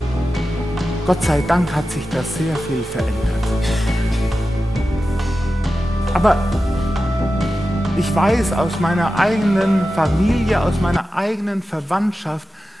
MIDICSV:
0, 0, Header, 1, 8, 480
1, 0, Start_track
1, 0, Tempo, 882353
1, 671, Time_signature, 4, 2, 24, 8
1, 5970, End_track
2, 0, Start_track
2, 0, Title_t, "String machine"
2, 0, Program_c, 0, 50
2, 0, Note_on_c, 0, 68, 82
2, 0, Note_on_c, 0, 76, 73
2, 0, Note_on_c, 0, 86, 83
2, 653, Note_off_c, 0, 68, 0
2, 653, Note_off_c, 0, 76, 0
2, 653, Note_off_c, 0, 86, 0
2, 667, Note_on_c, 0, 85, 87
2, 668, Note_on_c, 0, 69, 84
2, 669, Note_on_c, 0, 79, 71
2, 2569, Note_off_c, 0, 85, 0
2, 2570, Note_off_c, 0, 69, 0
2, 2571, Note_off_c, 0, 79, 0
2, 2590, Note_on_c, 0, 76, 72
2, 2590, Note_on_c, 0, 86, 88
2, 2592, Note_on_c, 0, 55, 76
2, 4491, Note_off_c, 0, 76, 0
2, 4508, Note_on_c, 0, 78, 72
2, 5970, Note_off_c, 0, 55, 0
2, 5970, Note_off_c, 0, 78, 0
2, 5970, Note_off_c, 0, 86, 0
2, 5970, End_track
3, 0, Start_track
3, 0, Title_t, "Muted trumpet"
3, 0, Program_c, 1, 59
3, 2597, Note_on_c, 1, 71, 108
3, 3082, Note_on_c, 1, 74, 112
3, 3091, Note_off_c, 1, 71, 0
3, 3562, Note_on_c, 1, 76, 112
3, 3570, Note_off_c, 1, 74, 0
3, 4282, Note_on_c, 1, 74, 115
3, 4290, Note_off_c, 1, 76, 0
3, 4642, Note_off_c, 1, 74, 0
3, 4647, Note_on_c, 1, 74, 98
3, 4839, Note_off_c, 1, 74, 0
3, 5000, Note_on_c, 1, 76, 109
3, 5693, Note_off_c, 1, 76, 0
3, 5970, End_track
4, 0, Start_track
4, 0, Title_t, "Music box"
4, 0, Program_c, 2, 10
4, 188, Note_on_c, 2, 62, 76
4, 646, Note_off_c, 2, 62, 0
4, 668, Note_on_c, 2, 61, 78
4, 1366, Note_off_c, 2, 61, 0
4, 1389, Note_on_c, 2, 69, 78
4, 1618, Note_off_c, 2, 69, 0
4, 2109, Note_on_c, 2, 61, 77
4, 2567, Note_off_c, 2, 61, 0
4, 2589, Note_on_c, 2, 62, 80
4, 3287, Note_off_c, 2, 62, 0
4, 3307, Note_on_c, 2, 71, 81
4, 3538, Note_off_c, 2, 71, 0
4, 4028, Note_on_c, 2, 62, 74
4, 4487, Note_off_c, 2, 62, 0
4, 4509, Note_on_c, 2, 62, 82
4, 5207, Note_off_c, 2, 62, 0
4, 5229, Note_on_c, 2, 71, 78
4, 5459, Note_off_c, 2, 71, 0
4, 5950, Note_on_c, 2, 62, 79
4, 5970, Note_off_c, 2, 62, 0
4, 5970, End_track
5, 0, Start_track
5, 0, Title_t, "Reed electric piano"
5, 0, Program_c, 3, 4
5, 73, Note_on_c, 3, 52, 87
5, 78, Note_on_c, 3, 59, 83
5, 84, Note_on_c, 3, 62, 77
5, 90, Note_on_c, 3, 68, 91
5, 285, Note_off_c, 3, 52, 0
5, 287, Note_off_c, 3, 59, 0
5, 290, Note_off_c, 3, 62, 0
5, 293, Note_off_c, 3, 68, 0
5, 310, Note_on_c, 3, 52, 81
5, 316, Note_on_c, 3, 59, 74
5, 321, Note_on_c, 3, 62, 71
5, 328, Note_on_c, 3, 68, 96
5, 640, Note_off_c, 3, 52, 0
5, 643, Note_off_c, 3, 59, 0
5, 646, Note_off_c, 3, 62, 0
5, 649, Note_off_c, 3, 68, 0
5, 654, Note_on_c, 3, 57, 77
5, 666, Note_on_c, 3, 64, 65
5, 676, Note_on_c, 3, 67, 70
5, 687, Note_on_c, 3, 71, 83
5, 1595, Note_off_c, 3, 57, 0
5, 1601, Note_off_c, 3, 64, 0
5, 1606, Note_off_c, 3, 67, 0
5, 1611, Note_off_c, 3, 71, 0
5, 1626, Note_on_c, 3, 57, 82
5, 1631, Note_on_c, 3, 64, 75
5, 1637, Note_on_c, 3, 67, 72
5, 1642, Note_on_c, 3, 73, 89
5, 1841, Note_off_c, 3, 57, 0
5, 1843, Note_off_c, 3, 64, 0
5, 1846, Note_off_c, 3, 67, 0
5, 1849, Note_off_c, 3, 73, 0
5, 1866, Note_on_c, 3, 57, 88
5, 1870, Note_on_c, 3, 64, 77
5, 1875, Note_on_c, 3, 67, 77
5, 1881, Note_on_c, 3, 73, 96
5, 2204, Note_off_c, 3, 57, 0
5, 2206, Note_off_c, 3, 64, 0
5, 2208, Note_off_c, 3, 67, 0
5, 2212, Note_off_c, 3, 73, 0
5, 2233, Note_on_c, 3, 57, 79
5, 2239, Note_on_c, 3, 64, 72
5, 2245, Note_on_c, 3, 67, 73
5, 2249, Note_on_c, 3, 73, 91
5, 2562, Note_off_c, 3, 57, 0
5, 2565, Note_off_c, 3, 64, 0
5, 2567, Note_off_c, 3, 67, 0
5, 2570, Note_off_c, 3, 73, 0
5, 2579, Note_on_c, 3, 52, 72
5, 2591, Note_on_c, 3, 59, 67
5, 2601, Note_on_c, 3, 62, 70
5, 2613, Note_on_c, 3, 67, 85
5, 3518, Note_off_c, 3, 52, 0
5, 3523, Note_off_c, 3, 59, 0
5, 3528, Note_off_c, 3, 62, 0
5, 3534, Note_off_c, 3, 67, 0
5, 3545, Note_on_c, 3, 52, 80
5, 3552, Note_on_c, 3, 59, 84
5, 3557, Note_on_c, 3, 62, 78
5, 3562, Note_on_c, 3, 67, 89
5, 3884, Note_off_c, 3, 52, 0
5, 3887, Note_off_c, 3, 59, 0
5, 3889, Note_off_c, 3, 62, 0
5, 3892, Note_off_c, 3, 67, 0
5, 3911, Note_on_c, 3, 52, 88
5, 3918, Note_on_c, 3, 59, 82
5, 3922, Note_on_c, 3, 62, 76
5, 3928, Note_on_c, 3, 67, 91
5, 4124, Note_off_c, 3, 52, 0
5, 4127, Note_off_c, 3, 59, 0
5, 4129, Note_off_c, 3, 62, 0
5, 4132, Note_off_c, 3, 67, 0
5, 4154, Note_on_c, 3, 52, 83
5, 4160, Note_on_c, 3, 59, 75
5, 4165, Note_on_c, 3, 62, 79
5, 4171, Note_on_c, 3, 67, 89
5, 4482, Note_off_c, 3, 52, 0
5, 4485, Note_off_c, 3, 59, 0
5, 4487, Note_off_c, 3, 62, 0
5, 4490, Note_off_c, 3, 67, 0
5, 4499, Note_on_c, 3, 52, 77
5, 4510, Note_on_c, 3, 59, 68
5, 4523, Note_on_c, 3, 62, 68
5, 4534, Note_on_c, 3, 66, 82
5, 5437, Note_off_c, 3, 52, 0
5, 5443, Note_off_c, 3, 59, 0
5, 5449, Note_off_c, 3, 62, 0
5, 5455, Note_off_c, 3, 66, 0
5, 5468, Note_on_c, 3, 52, 87
5, 5472, Note_on_c, 3, 59, 76
5, 5479, Note_on_c, 3, 62, 77
5, 5483, Note_on_c, 3, 67, 92
5, 5682, Note_off_c, 3, 52, 0
5, 5684, Note_off_c, 3, 59, 0
5, 5687, Note_off_c, 3, 62, 0
5, 5689, Note_off_c, 3, 67, 0
5, 5709, Note_on_c, 3, 52, 87
5, 5715, Note_on_c, 3, 59, 80
5, 5721, Note_on_c, 3, 62, 82
5, 5726, Note_on_c, 3, 67, 99
5, 5970, Note_off_c, 3, 52, 0
5, 5970, Note_off_c, 3, 59, 0
5, 5970, Note_off_c, 3, 62, 0
5, 5970, Note_off_c, 3, 67, 0
5, 5970, End_track
6, 0, Start_track
6, 0, Title_t, "Fingered electric bass"
6, 0, Program_c, 4, 33
6, 0, Note_on_c, 4, 35, 97
6, 189, Note_off_c, 4, 35, 0
6, 189, Note_on_c, 4, 32, 85
6, 670, Note_off_c, 4, 32, 0
6, 670, Note_on_c, 4, 33, 93
6, 1732, Note_off_c, 4, 33, 0
6, 1757, Note_on_c, 4, 33, 104
6, 2329, Note_off_c, 4, 33, 0
6, 2349, Note_on_c, 4, 33, 103
6, 2562, Note_off_c, 4, 33, 0
6, 2589, Note_on_c, 4, 28, 91
6, 3790, Note_off_c, 4, 28, 0
6, 3790, Note_on_c, 4, 35, 105
6, 4031, Note_off_c, 4, 35, 0
6, 4031, Note_on_c, 4, 31, 95
6, 5572, Note_off_c, 4, 31, 0
6, 5596, Note_on_c, 4, 28, 106
6, 5970, Note_off_c, 4, 28, 0
6, 5970, End_track
7, 0, Start_track
7, 0, Title_t, "Darbuka"
7, 75, Note_on_c, 9, 63, 39
7, 130, Note_off_c, 9, 63, 0
7, 186, Note_on_c, 9, 63, 56
7, 240, Note_off_c, 9, 63, 0
7, 311, Note_on_c, 9, 63, 40
7, 366, Note_off_c, 9, 63, 0
7, 421, Note_on_c, 9, 63, 94
7, 475, Note_off_c, 9, 63, 0
7, 553, Note_on_c, 9, 63, 38
7, 608, Note_off_c, 9, 63, 0
7, 664, Note_on_c, 9, 63, 56
7, 719, Note_off_c, 9, 63, 0
7, 792, Note_on_c, 9, 63, 38
7, 847, Note_off_c, 9, 63, 0
7, 910, Note_on_c, 9, 63, 84
7, 965, Note_off_c, 9, 63, 0
7, 1036, Note_on_c, 9, 63, 39
7, 1090, Note_off_c, 9, 63, 0
7, 1147, Note_on_c, 9, 63, 51
7, 1201, Note_off_c, 9, 63, 0
7, 1274, Note_on_c, 9, 63, 39
7, 1328, Note_off_c, 9, 63, 0
7, 1388, Note_on_c, 9, 63, 91
7, 1442, Note_off_c, 9, 63, 0
7, 1513, Note_on_c, 9, 63, 38
7, 1567, Note_off_c, 9, 63, 0
7, 1627, Note_on_c, 9, 63, 51
7, 1682, Note_off_c, 9, 63, 0
7, 1754, Note_on_c, 9, 63, 39
7, 1809, Note_off_c, 9, 63, 0
7, 1867, Note_on_c, 9, 63, 94
7, 1921, Note_off_c, 9, 63, 0
7, 1993, Note_on_c, 9, 63, 37
7, 2048, Note_off_c, 9, 63, 0
7, 2105, Note_on_c, 9, 63, 58
7, 2159, Note_off_c, 9, 63, 0
7, 2228, Note_on_c, 9, 63, 36
7, 2282, Note_off_c, 9, 63, 0
7, 2348, Note_on_c, 9, 63, 84
7, 2402, Note_off_c, 9, 63, 0
7, 2474, Note_on_c, 9, 63, 39
7, 2529, Note_off_c, 9, 63, 0
7, 2583, Note_on_c, 9, 63, 47
7, 2638, Note_off_c, 9, 63, 0
7, 2711, Note_on_c, 9, 63, 39
7, 2766, Note_off_c, 9, 63, 0
7, 2826, Note_on_c, 9, 63, 93
7, 2880, Note_off_c, 9, 63, 0
7, 2949, Note_on_c, 9, 63, 43
7, 3004, Note_off_c, 9, 63, 0
7, 3068, Note_on_c, 9, 63, 47
7, 3123, Note_off_c, 9, 63, 0
7, 3303, Note_on_c, 9, 63, 84
7, 3358, Note_off_c, 9, 63, 0
7, 3433, Note_on_c, 9, 63, 36
7, 3488, Note_off_c, 9, 63, 0
7, 3549, Note_on_c, 9, 63, 54
7, 3603, Note_off_c, 9, 63, 0
7, 3668, Note_on_c, 9, 63, 38
7, 3722, Note_off_c, 9, 63, 0
7, 3785, Note_on_c, 9, 63, 98
7, 3839, Note_off_c, 9, 63, 0
7, 3912, Note_on_c, 9, 63, 39
7, 3967, Note_off_c, 9, 63, 0
7, 4029, Note_on_c, 9, 63, 61
7, 4083, Note_off_c, 9, 63, 0
7, 4157, Note_on_c, 9, 63, 39
7, 4211, Note_off_c, 9, 63, 0
7, 4270, Note_on_c, 9, 63, 84
7, 4324, Note_off_c, 9, 63, 0
7, 4397, Note_on_c, 9, 63, 42
7, 4452, Note_off_c, 9, 63, 0
7, 4512, Note_on_c, 9, 63, 47
7, 4566, Note_off_c, 9, 63, 0
7, 4635, Note_on_c, 9, 63, 33
7, 4690, Note_off_c, 9, 63, 0
7, 4751, Note_on_c, 9, 63, 87
7, 4805, Note_off_c, 9, 63, 0
7, 4872, Note_on_c, 9, 63, 36
7, 4926, Note_off_c, 9, 63, 0
7, 4985, Note_on_c, 9, 63, 52
7, 5039, Note_off_c, 9, 63, 0
7, 5227, Note_on_c, 9, 63, 86
7, 5282, Note_off_c, 9, 63, 0
7, 5352, Note_on_c, 9, 63, 38
7, 5406, Note_off_c, 9, 63, 0
7, 5467, Note_on_c, 9, 63, 46
7, 5522, Note_off_c, 9, 63, 0
7, 5597, Note_on_c, 9, 63, 37
7, 5652, Note_off_c, 9, 63, 0
7, 5705, Note_on_c, 9, 63, 87
7, 5759, Note_off_c, 9, 63, 0
7, 5837, Note_on_c, 9, 63, 38
7, 5892, Note_off_c, 9, 63, 0
7, 5946, Note_on_c, 9, 63, 53
7, 5970, Note_off_c, 9, 63, 0
7, 5970, End_track
8, 0, Start_track
8, 0, Title_t, "Drums"
8, 190, Note_on_c, 9, 51, 90
8, 198, Note_on_c, 9, 38, 120
8, 244, Note_off_c, 9, 51, 0
8, 253, Note_off_c, 9, 38, 0
8, 430, Note_on_c, 9, 51, 75
8, 438, Note_on_c, 9, 38, 102
8, 484, Note_off_c, 9, 51, 0
8, 493, Note_off_c, 9, 38, 0
8, 669, Note_on_c, 9, 36, 106
8, 670, Note_on_c, 9, 51, 85
8, 724, Note_off_c, 9, 36, 0
8, 724, Note_off_c, 9, 51, 0
8, 909, Note_on_c, 9, 51, 65
8, 964, Note_off_c, 9, 51, 0
8, 1148, Note_on_c, 9, 51, 84
8, 1157, Note_on_c, 9, 38, 113
8, 1203, Note_off_c, 9, 51, 0
8, 1211, Note_off_c, 9, 38, 0
8, 1282, Note_on_c, 9, 38, 58
8, 1337, Note_off_c, 9, 38, 0
8, 1389, Note_on_c, 9, 51, 69
8, 1443, Note_off_c, 9, 51, 0
8, 1628, Note_on_c, 9, 51, 87
8, 1629, Note_on_c, 9, 36, 106
8, 1683, Note_off_c, 9, 51, 0
8, 1684, Note_off_c, 9, 36, 0
8, 1764, Note_on_c, 9, 38, 45
8, 1818, Note_off_c, 9, 38, 0
8, 1868, Note_on_c, 9, 51, 72
8, 1922, Note_off_c, 9, 51, 0
8, 2002, Note_on_c, 9, 38, 39
8, 2056, Note_off_c, 9, 38, 0
8, 2107, Note_on_c, 9, 51, 92
8, 2116, Note_on_c, 9, 38, 116
8, 2161, Note_off_c, 9, 51, 0
8, 2170, Note_off_c, 9, 38, 0
8, 2243, Note_on_c, 9, 38, 49
8, 2298, Note_off_c, 9, 38, 0
8, 2349, Note_on_c, 9, 51, 69
8, 2404, Note_off_c, 9, 51, 0
8, 2588, Note_on_c, 9, 51, 89
8, 2589, Note_on_c, 9, 36, 109
8, 2642, Note_off_c, 9, 51, 0
8, 2643, Note_off_c, 9, 36, 0
8, 2828, Note_on_c, 9, 46, 78
8, 2882, Note_off_c, 9, 46, 0
8, 3068, Note_on_c, 9, 51, 88
8, 3076, Note_on_c, 9, 38, 120
8, 3122, Note_off_c, 9, 51, 0
8, 3131, Note_off_c, 9, 38, 0
8, 3309, Note_on_c, 9, 51, 68
8, 3364, Note_off_c, 9, 51, 0
8, 3434, Note_on_c, 9, 51, 44
8, 3489, Note_off_c, 9, 51, 0
8, 3548, Note_on_c, 9, 51, 91
8, 3549, Note_on_c, 9, 36, 113
8, 3603, Note_off_c, 9, 36, 0
8, 3603, Note_off_c, 9, 51, 0
8, 3683, Note_on_c, 9, 38, 37
8, 3737, Note_off_c, 9, 38, 0
8, 3789, Note_on_c, 9, 51, 68
8, 3843, Note_off_c, 9, 51, 0
8, 4029, Note_on_c, 9, 51, 87
8, 4037, Note_on_c, 9, 38, 122
8, 4083, Note_off_c, 9, 51, 0
8, 4092, Note_off_c, 9, 38, 0
8, 4270, Note_on_c, 9, 51, 63
8, 4278, Note_on_c, 9, 38, 58
8, 4324, Note_off_c, 9, 51, 0
8, 4333, Note_off_c, 9, 38, 0
8, 4510, Note_on_c, 9, 36, 114
8, 4510, Note_on_c, 9, 51, 83
8, 4564, Note_off_c, 9, 36, 0
8, 4564, Note_off_c, 9, 51, 0
8, 4749, Note_on_c, 9, 51, 64
8, 4804, Note_off_c, 9, 51, 0
8, 4989, Note_on_c, 9, 51, 90
8, 4998, Note_on_c, 9, 38, 116
8, 5043, Note_off_c, 9, 51, 0
8, 5052, Note_off_c, 9, 38, 0
8, 5124, Note_on_c, 9, 38, 61
8, 5179, Note_off_c, 9, 38, 0
8, 5231, Note_on_c, 9, 51, 70
8, 5285, Note_off_c, 9, 51, 0
8, 5469, Note_on_c, 9, 51, 92
8, 5471, Note_on_c, 9, 36, 114
8, 5524, Note_off_c, 9, 51, 0
8, 5525, Note_off_c, 9, 36, 0
8, 5605, Note_on_c, 9, 38, 46
8, 5659, Note_off_c, 9, 38, 0
8, 5711, Note_on_c, 9, 51, 67
8, 5765, Note_off_c, 9, 51, 0
8, 5845, Note_on_c, 9, 38, 35
8, 5899, Note_off_c, 9, 38, 0
8, 5950, Note_on_c, 9, 51, 86
8, 5970, Note_off_c, 9, 51, 0
8, 5970, End_track
0, 0, End_of_file